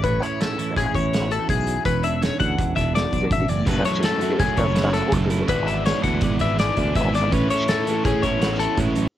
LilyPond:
<<
  \new Staff \with { instrumentName = "Clean electric guitar" } { \time 5/4 \key a \major \tempo 4 = 165 b'8 cis''8 a'4 gis'8 cis''4 a'8 gis'4 | b'8 e''8 cis''8 fis''4 e''8 d''4 e''8 d''8 | b'8 cis''8 a'4 gis'8 cis''4 a'8 r4 | b'8 e''8 cis''8 fis''4 e''8 d''4 e''8 d''8 |
b'8 cis''8 a'4 gis'8 cis''4 a'8 r4 | }
  \new Staff \with { instrumentName = "Overdriven electric guitar" } { \time 5/4 \key a \major r1 r4 | r1 r4 | <fis cis' fis' a'>8 <cis' fis' a'>8 <fis cis' fis' a'>8 <fis cis' fis' a'>8 <fis cis' fis' a'>8 <cis' fis' a'>8 <fis cis' fis' a'>8 <cis' fis' a'>8 <fis cis' fis' a'>8 <cis' fis' a'>8 | <gis b e' b' d''>8 <e' b' d''>8 <b e' b' d''>8 <gis b e' b' d''>8 <b e' b' d''>8 <e' b' d''>8 <gis b e' b' d''>8 <e' b' d''>8 <gis b e' b' d''>8 <e' b' d''>8 |
<a cis' e' a' cis''>8 <e' a' cis''>8 <cis' e' a' cis''>8 <a cis' e' a' cis''>8 <cis' e' a' cis''>8 <e' a' cis''>8 <a cis' e' a' cis''>8 <e' a' cis''>8 <a cis' e' a' cis''>8 <e' a' cis''>8 | }
  \new Staff \with { instrumentName = "Clean electric guitar" } { \time 5/4 \key a \major << { cis'8 e'8 cis'8 e'8 cis'8 e'8 fis'8 e'4. | cis'8 d'8 cis'8 d'4 d'8 fis'8 d'4. | a8 e'8 a8 e'8 a8 e'8 e'16 fis'16 e'8 a8 e'8 | <e d' fis'>8 d'4 d'4 d'8 gis'8 d'4 d'8 |
cis'8 e'8 cis'8 e'8 cis'8 e'8 fis'8 e'4. | } \\ { <a, e>4. e4 e,4. gis,8 fis,8 | e,4. e4 b,2 e,8 | fis,4. fis4 cis4. fis,4 | gis,4. e4 gis,4. gis,4 |
a,4. e4 e,4. gis,8 fis,8 | } >> }
  \new Staff \with { instrumentName = "Fingered electric bass" } { \clef bass \time 5/4 \key a \major a,,8 r4. a,,16 r16 a,,4. b,,4 | e,,4. d,8 e,,8 e,,4 b,,8 gis,,8 fis,,8 | fis,,8 r4. fis,,16 r16 fis,,4. fis,,4 | gis,,4. d,8 gis,,8 gis,,4 d,8 gis,,4 |
a,,8 r4. a,,16 r16 a,,4. a,,4 | }
  \new DrumStaff \with { instrumentName = "Drums" } \drummode { \time 5/4 <hh bd>8 hh8 <hh sn>8 hh8 <hh bd sn>8 <hh bd>8 <hh sn>8 hh8 <hh bd>8 hh8 | <hh bd>8 hh8 <hh sn>8 <hh bd>8 <hh bd>8 <hh bd sn>8 <hh sn>8 <hh bd>8 <hh bd>8 hh8 | <hh bd>8 <hh sn>8 <hh sn>8 hh8 <hh bd>8 <hh bd>8 <hh sn>8 <hh sn>8 <hh bd>8 hh8 | <hh bd>8 hh8 <hh sn>8 <hh bd sn>8 <hh bd>8 <hh bd sn>8 <hh sn>8 <hh bd>8 <hh bd>8 <hh sn>8 |
<hh bd>8 hh8 <hh sn>8 hh8 <hh bd>8 <hh bd sn>8 <hh sn>8 hh8 <hh bd>8 hh8 | }
>>